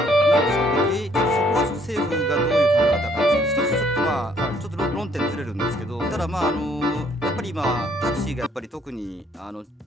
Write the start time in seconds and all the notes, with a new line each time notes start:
0.06 G1 D5
0.22 D5
0.33 G3 B3 D4 F4 A4 A#4 B4
0.45 B1 G3 B3 F4 A4
0.50 G4
0.73 G1 D4 F4 A4
0.77 B4
0.86 G1
1.14 B1 G3 B3 D4 F4 A4 B4
1.27 G1 G3 B3 F4 A4
1.54 C2 D4 F4 A4 B4
1.67 G1 G2 D3
1.95 G1 G2 D3 D4 F4 A4 B4
2.08 G1 G2 E3 B4
2.36 B1 G2 E3 D4 F4 A4 B4
2.48 G1 G2 F3 D5
2.77 D2 G2 F3 D4 F4 A4 B4
2.90 E2 G2 E3 F5
3.16 G2 E3 D4 F4 A4 B4
3.20 D5
3.30 D2 G2 D3 C#5
3.57 G2 D3 D4 F4 A4 B4
3.70 B1 G2 E3 B4
3.96 G1 G2 E3 D4 F4 A4 B4
4.09 G1 G2 F3
4.37 B1 G2 F3 D4 F4 A4 B4
4.51 G1 G2 E3
4.78 C2 G2 E3 D4 F4 A4 B4
4.91 G1 G2 D3
5.19 G1 G2 D3 D4 F4 A4 B4
5.32 G1 G2 E3
5.59 B1 G2 E3 D4 F4 A4 B4
5.72 G1 G2 F3
6.00 D2 G2 F3 D4 F4 A4 B4
6.14 E2 G2 E3
6.41 G2 E3 D4 F4 A4 B4
6.54 D2 G2 D3
6.81 G2 D3 D4 F4 A4 B4
6.94 B1 G2 E3
7.22 G1 G2 E3 D4 F4 A4 B4
7.35 G1 G2 F3
7.62 B1 G2 F3 D4 F4 A4 B4 B5
7.75 G1 G2 E3 D5
8.01 C2 G2 E3 D4 F4 A4 B4
8.17 C2 C3 G3
8.42 D4 E4 G4